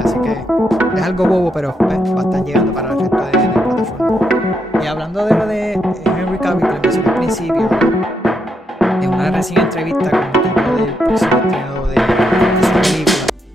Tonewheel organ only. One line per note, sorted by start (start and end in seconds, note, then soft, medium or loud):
0.15 0.26 B3 loud
0.27 0.33 A3 medium
0.49 0.58 E4 loud
0.59 0.66 A3 loud
0.80 0.88 B3 loud
0.93 1.02 F#3 medium
1.80 2.23 F#3 medium
2.24 2.33 F#3 medium
2.34 2.42 F#3 medium
2.56 2.63 F#3 medium
2.90 2.99 C#4 medium
2.99 3.07 F#3 medium
3.12 3.21 F#4 medium
3.34 3.40 C#4 medium
3.43 3.51 F#3 medium
3.65 3.76 B3 loud
3.77 3.83 A3 medium
4.00 4.08 E4 medium
4.09 4.17 A3 medium
4.31 4.39 B3 medium
4.43 4.52 F#3 medium
5.31 5.39 E3 medium
5.75 5.81 F#3 medium
5.84 5.92 F#3 medium
6.06 6.14 F#3 medium
6.40 6.49 C#4 medium
6.50 6.58 F#3 medium
6.62 6.71 F#4 medium
6.84 6.90 C#4 medium
6.93 7.01 F#3 medium
7.15 7.26 B3 medium
7.28 7.34 A3 medium
7.49 7.59 E4 medium
7.59 7.67 A3 loud
7.81 7.89 B3 loud
7.93 8.03 F#3 medium
8.81 9.24 F#3 medium
9.25 9.33 F#3 medium
9.34 9.42 F#3 medium
9.56 9.64 F#3 medium
9.91 10.00 C#4 medium
10.00 10.08 F#3 medium
10.13 10.22 F#4 medium
10.34 10.40 C#4 medium
10.44 10.52 F#3 medium
10.66 10.77 B3 loud
10.78 10.84 A3 medium
11.00 11.09 E4 loud
11.10 11.17 A3 loud
11.31 11.39 B3 loud
11.44 11.53 F#3 medium
12.31 12.74 F#3 medium
12.75 12.83 F#3 medium
12.85 12.93 F#3 medium
13.06 13.14 F#3 medium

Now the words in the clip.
Así que es algo bobo, pero pues, va a estar llegando para el resto de plataformas. Y hablando de lo de Henry Cavill que le mencioné al principio, ¿verdad? En una recién entrevista con motivo del próximo estreno de, su película,